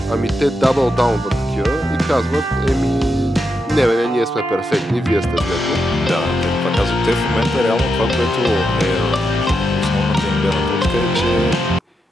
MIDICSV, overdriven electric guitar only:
0, 0, Header, 1, 2, 480
1, 0, Start_track
1, 0, Tempo, 680272
1, 1888, Time_signature, 4, 2, 24, 8
1, 8317, End_track
2, 0, Start_track
2, 0, Title_t, "Overdriven electric guitar"
2, 0, Program_c, 0, 29
2, 3812, Note_on_c, 0, 41, 74
2, 3816, Note_on_c, 0, 48, 84
2, 3819, Note_on_c, 0, 53, 93
2, 4047, Note_off_c, 0, 41, 0
2, 4048, Note_off_c, 0, 48, 0
2, 4055, Note_off_c, 0, 53, 0
2, 4056, Note_on_c, 0, 41, 74
2, 4056, Note_on_c, 0, 48, 78
2, 4063, Note_on_c, 0, 53, 78
2, 4285, Note_off_c, 0, 41, 0
2, 4293, Note_off_c, 0, 48, 0
2, 4293, Note_off_c, 0, 53, 0
2, 4294, Note_on_c, 0, 41, 71
2, 4301, Note_on_c, 0, 53, 85
2, 4302, Note_on_c, 0, 48, 89
2, 4529, Note_off_c, 0, 41, 0
2, 4531, Note_off_c, 0, 48, 0
2, 4532, Note_off_c, 0, 53, 0
2, 4537, Note_on_c, 0, 41, 73
2, 4540, Note_on_c, 0, 48, 73
2, 4540, Note_on_c, 0, 53, 81
2, 4762, Note_off_c, 0, 41, 0
2, 4762, Note_off_c, 0, 53, 0
2, 4763, Note_off_c, 0, 48, 0
2, 4770, Note_on_c, 0, 53, 90
2, 4771, Note_on_c, 0, 46, 91
2, 4773, Note_on_c, 0, 58, 92
2, 5000, Note_off_c, 0, 46, 0
2, 5003, Note_off_c, 0, 53, 0
2, 5008, Note_off_c, 0, 58, 0
2, 5009, Note_on_c, 0, 46, 77
2, 5012, Note_on_c, 0, 53, 75
2, 5016, Note_on_c, 0, 58, 82
2, 5246, Note_off_c, 0, 46, 0
2, 5249, Note_off_c, 0, 53, 0
2, 5249, Note_off_c, 0, 58, 0
2, 5254, Note_on_c, 0, 46, 79
2, 5257, Note_on_c, 0, 53, 88
2, 5258, Note_on_c, 0, 58, 95
2, 5480, Note_off_c, 0, 46, 0
2, 5482, Note_off_c, 0, 53, 0
2, 5482, Note_off_c, 0, 58, 0
2, 5493, Note_on_c, 0, 48, 82
2, 5499, Note_on_c, 0, 55, 92
2, 5501, Note_on_c, 0, 60, 83
2, 5726, Note_off_c, 0, 48, 0
2, 5727, Note_off_c, 0, 55, 0
2, 5732, Note_off_c, 0, 60, 0
2, 5734, Note_on_c, 0, 48, 91
2, 5736, Note_on_c, 0, 55, 84
2, 5741, Note_on_c, 0, 60, 94
2, 5975, Note_off_c, 0, 48, 0
2, 5981, Note_off_c, 0, 55, 0
2, 5981, Note_off_c, 0, 60, 0
2, 5983, Note_on_c, 0, 48, 74
2, 5989, Note_on_c, 0, 55, 76
2, 5990, Note_on_c, 0, 60, 77
2, 6209, Note_off_c, 0, 48, 0
2, 6211, Note_off_c, 0, 55, 0
2, 6217, Note_off_c, 0, 60, 0
2, 6217, Note_on_c, 0, 48, 82
2, 6219, Note_on_c, 0, 55, 80
2, 6225, Note_on_c, 0, 60, 84
2, 6455, Note_off_c, 0, 48, 0
2, 6460, Note_off_c, 0, 55, 0
2, 6461, Note_off_c, 0, 60, 0
2, 6463, Note_on_c, 0, 48, 85
2, 6469, Note_on_c, 0, 55, 82
2, 6469, Note_on_c, 0, 60, 87
2, 6684, Note_off_c, 0, 48, 0
2, 6687, Note_off_c, 0, 55, 0
2, 6687, Note_off_c, 0, 60, 0
2, 6698, Note_on_c, 0, 43, 95
2, 6705, Note_on_c, 0, 50, 87
2, 6708, Note_on_c, 0, 55, 107
2, 6934, Note_off_c, 0, 43, 0
2, 6937, Note_off_c, 0, 50, 0
2, 6941, Note_off_c, 0, 55, 0
2, 6942, Note_on_c, 0, 43, 70
2, 6946, Note_on_c, 0, 50, 84
2, 6950, Note_on_c, 0, 55, 88
2, 7169, Note_off_c, 0, 43, 0
2, 7169, Note_off_c, 0, 50, 0
2, 7172, Note_off_c, 0, 55, 0
2, 7177, Note_on_c, 0, 43, 83
2, 7177, Note_on_c, 0, 50, 93
2, 7181, Note_on_c, 0, 55, 94
2, 7408, Note_off_c, 0, 43, 0
2, 7416, Note_off_c, 0, 50, 0
2, 7416, Note_off_c, 0, 55, 0
2, 7416, Note_on_c, 0, 43, 87
2, 7424, Note_on_c, 0, 50, 81
2, 7425, Note_on_c, 0, 55, 83
2, 7639, Note_off_c, 0, 43, 0
2, 7642, Note_off_c, 0, 50, 0
2, 7643, Note_off_c, 0, 55, 0
2, 7654, Note_on_c, 0, 41, 82
2, 7661, Note_on_c, 0, 48, 88
2, 7662, Note_on_c, 0, 53, 98
2, 7879, Note_off_c, 0, 41, 0
2, 7885, Note_off_c, 0, 53, 0
2, 7886, Note_off_c, 0, 48, 0
2, 7888, Note_on_c, 0, 41, 80
2, 7893, Note_on_c, 0, 53, 87
2, 7894, Note_on_c, 0, 48, 75
2, 8129, Note_off_c, 0, 41, 0
2, 8129, Note_off_c, 0, 48, 0
2, 8132, Note_off_c, 0, 53, 0
2, 8137, Note_on_c, 0, 48, 90
2, 8138, Note_on_c, 0, 41, 86
2, 8141, Note_on_c, 0, 53, 94
2, 8317, Note_off_c, 0, 41, 0
2, 8317, Note_off_c, 0, 48, 0
2, 8317, Note_off_c, 0, 53, 0
2, 8317, End_track
0, 0, End_of_file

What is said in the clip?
Ами те дабъл даунват такива и казват, еми, не, не, ние сме перфектни, вие сте злето. Да, те това казват. Те в момента реално това, което е основната им гледна точка е, че